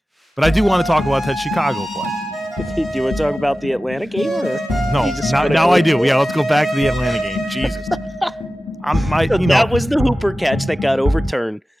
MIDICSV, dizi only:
0, 0, Header, 1, 2, 480
1, 0, Start_track
1, 0, Tempo, 530035
1, 412, Time_signature, 4, 2, 24, 8
1, 10249, End_track
2, 0, Start_track
2, 0, Title_t, "Dizi"
2, 0, Program_c, 0, 73
2, 413, Note_on_c, 0, 77, 58
2, 470, Note_on_c, 0, 75, 49
2, 483, Note_off_c, 0, 77, 0
2, 533, Note_on_c, 0, 77, 62
2, 547, Note_off_c, 0, 75, 0
2, 897, Note_on_c, 0, 80, 66
2, 910, Note_off_c, 0, 77, 0
2, 1382, Note_on_c, 0, 82, 74
2, 1396, Note_off_c, 0, 80, 0
2, 1854, Note_on_c, 0, 80, 66
2, 1868, Note_off_c, 0, 82, 0
2, 2095, Note_off_c, 0, 80, 0
2, 2103, Note_on_c, 0, 75, 59
2, 2264, Note_off_c, 0, 75, 0
2, 2270, Note_on_c, 0, 77, 44
2, 2334, Note_on_c, 0, 75, 65
2, 2348, Note_off_c, 0, 77, 0
2, 3296, Note_off_c, 0, 75, 0
2, 3770, Note_on_c, 0, 73, 64
2, 3997, Note_off_c, 0, 73, 0
2, 4017, Note_on_c, 0, 75, 68
2, 4240, Note_off_c, 0, 75, 0
2, 4252, Note_on_c, 0, 77, 75
2, 4478, Note_off_c, 0, 77, 0
2, 4491, Note_on_c, 0, 77, 76
2, 4733, Note_on_c, 0, 75, 70
2, 4747, Note_off_c, 0, 77, 0
2, 4975, Note_off_c, 0, 75, 0
2, 4982, Note_on_c, 0, 73, 66
2, 5150, Note_on_c, 0, 77, 49
2, 5163, Note_off_c, 0, 73, 0
2, 5227, Note_on_c, 0, 75, 79
2, 5241, Note_off_c, 0, 77, 0
2, 7622, Note_off_c, 0, 75, 0
2, 10249, End_track
0, 0, End_of_file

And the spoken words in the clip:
But I do want to talk about that Chicago play. Do you want to talk about the Atlanta game or No, just now, wanna now go I do. Yeah, let's go back to the Atlanta game. Jesus, I'm my So you know that was the Hooper catch that got overturned.